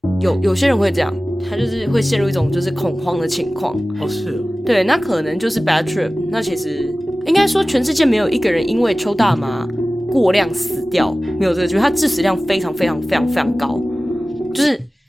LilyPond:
\new Staff \with { instrumentName = "Felt piano" } { \time 4/4 \key fis \major \tempo 4 = 66 \tuplet 3/2 { fis,8 fis'8 eis'8 fis'8 eis'8 fis'8 cis8 fis'8 eis'8 fis'8 eis'8 fis'8 } | \tuplet 3/2 { gis,8 fis'8 eis'8 fis'8 eis'8 fis'8 dis8 fis'8 eis'8 fis'8 eis'8 fis'8 } | \tuplet 3/2 { dis,8 fis'8 eis'8 fis'8 eis'8 fis'8 ais,8 fis'8 eis'8 fis'8 eis'8 fis'8 } | \tuplet 3/2 { dis,8 fis'8 eis'8 fis'8 eis'8 fis'8 dis,8 b8 ais8 fis'8 eis'8 fis'8 } | }